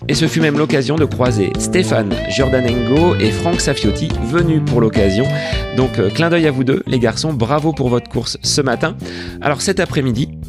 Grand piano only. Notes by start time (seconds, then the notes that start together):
1.26 G4
1.83 E4
2.40 C4
2.69 G4
3.26 F4
3.82 D4
4.11 F4
4.68 D4
5.24 B3
5.53 G4
6.10 E4
6.67 C4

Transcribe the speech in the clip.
Et ce fut même l'occasion de croiser Stéphane Giordanengo et Franck Safiotti, venus pour l'occasion donc euh, clin d'œil à vous deux, les garçons, bravo pour votre course ce matin. Alors cet après-midi,